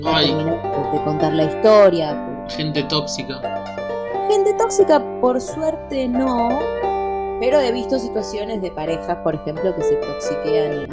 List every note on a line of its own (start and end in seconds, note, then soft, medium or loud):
0.05 0.72 G2 medium
0.05 0.16 F5 loud
0.17 0.38 D5 medium
0.28 0.49 A#4 medium
0.39 0.60 D5 medium
0.51 0.65 A#4 medium
0.64 0.83 G4 medium
0.72 1.41 G2 medium
0.72 0.87 A#4 medium
0.84 1.06 G4 medium
0.96 1.18 F4 medium
1.07 1.81 G4 medium
1.20 2.01 F4 loud
1.30 1.39 D4 medium
1.41 2.07 G2 medium
1.41 3.44 D4 medium
2.08 2.75 G2 medium
2.08 2.52 B3 soft
2.53 3.47 B3 soft
2.75 3.42 G2 medium
2.75 3.18 D5 medium
3.19 3.44 D5 soft
3.43 4.10 G2 medium
3.43 3.55 F5 medium
3.56 3.66 D5 medium
3.66 3.77 F5 medium
3.78 4.07 D5 medium
3.89 4.12 A#4 medium
4.10 4.79 G2 medium
4.10 5.47 G4 medium
4.79 5.47 G2 medium
4.79 5.23 F4 soft
5.24 5.50 F4 soft
5.47 6.13 G2 medium
5.47 5.91 D5 soft
5.92 6.15 D5 soft
6.13 6.81 G2 medium
6.13 6.26 F5 medium
6.27 6.36 D5 medium
6.38 6.50 F5 medium
6.50 6.78 D5 medium
6.60 6.83 A#4 medium
6.81 7.50 G2 medium
6.81 8.62 G4 medium
7.51 8.16 G2 medium
7.51 7.94 F4 medium
7.95 8.16 F4 soft
8.17 8.85 G2 medium
8.17 8.86 B4 soft
8.64 9.31 D5 soft
8.86 9.54 G2 medium
8.86 9.55 B4 medium
9.32 10.01 D5 soft
9.55 10.21 G2 medium
9.55 9.78 B4 medium
9.80 10.24 A4 medium
10.02 10.69 D5 medium
10.23 10.85 G2 medium
10.23 10.46 B4 medium
10.47 10.85 A4 medium
10.66 10.85 F4 soft
10.72 10.85 D5 medium